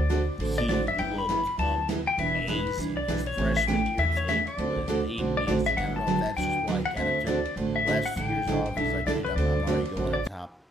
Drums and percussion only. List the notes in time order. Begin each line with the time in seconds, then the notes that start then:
0.10 snare, hi-hat pedal, ride
0.40 ride
0.69 snare, hi-hat pedal, ride
0.87 ride
0.98 ride
1.29 snare, hi-hat pedal, ride
1.47 ride
1.59 ride
1.89 snare, hi-hat pedal, ride
2.18 ride
2.48 snare, hi-hat pedal, ride
2.67 ride
2.78 ride
3.08 snare, hi-hat pedal, ride
3.26 ride
3.38 ride
3.68 snare, hi-hat pedal, ride
3.86 ride
3.98 ride
4.29 snare, hi-hat pedal, ride
4.47 ride
4.58 ride
4.76 kick
4.88 snare, hi-hat pedal, ride
5.18 ride
5.48 snare, hi-hat pedal, ride
5.66 snare, ride
5.78 ride
6.08 snare, hi-hat pedal, ride
6.26 ride
6.38 ride
6.68 snare, hi-hat pedal, ride
6.85 ride
6.97 ride
7.26 snare, hi-hat pedal, ride
7.45 ride
7.57 ride
7.87 snare, hi-hat pedal, ride
8.17 ride
8.47 snare, hi-hat pedal, ride
8.66 ride
8.78 ride
9.08 snare, hi-hat pedal, ride
9.26 ride
9.38 ride
9.67 snare, hi-hat pedal, ride
9.85 ride
9.97 ride